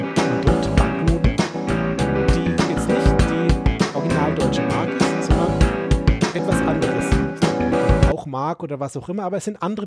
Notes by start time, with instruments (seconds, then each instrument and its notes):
0.03 clean electric guitar C#4 G4 B4
0.16 tine electric piano E3 G3 B3 C#4, clean electric guitar C#4 G4 B4, snare, closed hi-hat, high conga
0.47 slap bass A1, tine electric piano E3 G3 B3 C#4, kick, open hi-hat, high conga
0.65 slap bass G#1
0.77 slap bass A1, clean electric guitar C#4 G4 C#5, kick, closed hi-hat, muted conga
1.07 muted slap bass stroke, kick, closed hi-hat, muted conga
1.24 slap bass A2, kick
1.38 snare, closed hi-hat, high conga
1.54 tine electric piano E3 G3 B3 C#4
1.67 slap bass A1, clean electric guitar C#4 G4 C#5, closed hi-hat, low conga
1.98 slap bass C#2, tine electric piano E3 G3 B3 C#4, clean electric guitar C#4 G4 B4, closed hi-hat, muted conga, low conga
2.15 clean electric guitar C#4 G4 B4
2.28 kick, snare, closed hi-hat, muted conga
2.46 slap bass E2
2.58 tine electric piano E3 G3 B3 C#4, muted slap bass stroke, snare, closed hi-hat, high conga
2.76 slap bass A1
2.88 tine electric piano E3 G3 B3 C4, clean electric guitar C#4 G4 B4, closed hi-hat, high conga
2.96 tine electric piano C#4
3.06 slap bass G#1, kick
3.19 slap bass A1, clean electric guitar C#4 G4 B4, kick, closed hi-hat, muted conga
3.49 muted slap bass stroke, kick, closed hi-hat, muted conga
3.66 slap bass A2, kick
3.79 snare, closed hi-hat, high conga
3.96 tine electric piano E3 G3 B3 E4
4.09 slap bass E2, clean electric guitar C#4 G4 C#5, snare, closed hi-hat, low conga
4.39 slap bass C#2, tine electric piano E3 G3 B3 C#4, closed hi-hat, muted conga
4.56 clean electric guitar C#4 G4 C#5
4.70 slap bass A2, snare, closed hi-hat, muted conga, low conga
4.87 clean electric guitar C#4 G4 B4
5.00 tine electric piano E3 G3 B3 C#4, clean electric guitar C#4 G4 B4, snare, closed hi-hat, high conga
5.30 slap bass A1, tine electric piano E3 G3 B3 C4, kick, open hi-hat, high conga
5.38 tine electric piano C#4
5.48 slap bass G#1
5.60 slap bass A1, clean electric guitar C#4 G4 C#5, kick, closed hi-hat, muted conga
5.91 muted slap bass stroke, kick, closed hi-hat, muted conga
6.08 slap bass A2, kick
6.21 snare, closed hi-hat, high conga
6.38 tine electric piano E3 G3 B3 C#4
6.51 slap bass A1, clean electric guitar C#4 G4 C#5, closed hi-hat, low conga
6.81 tine electric piano E3 G3 B3 C4, clean electric guitar C#4 G4 B4, closed hi-hat, low conga
6.89 tine electric piano C#4
6.98 clean electric guitar C#4 G4 B4, muted slap bass stroke
7.11 slap bass C#2, kick, snare, closed hi-hat, muted conga
7.41 tine electric piano E3 G3 B3 C#4, muted slap bass stroke, snare, closed hi-hat, high conga
7.60 slap bass E2
7.72 tine electric piano E3 G3 B3 C#4, clean electric guitar C#4 G4 B4, open hi-hat, high conga
7.89 slap bass G#1, kick
8.02 slap bass A1, clean electric guitar C#4 G4 B4, kick, closed hi-hat, muted conga